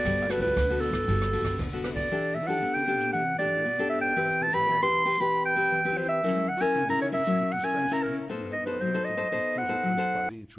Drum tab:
RD |x-xxx-xxx-xxx-xx|----------------|----------------|----------------|
SD |r-r-r--r-r-r--r-|----------------|----------------|----------------|
BD |o--oo--oo--oo--o|----------------|----------------|----------------|

RD |----------------|
SD |----------------|
BD |----------------|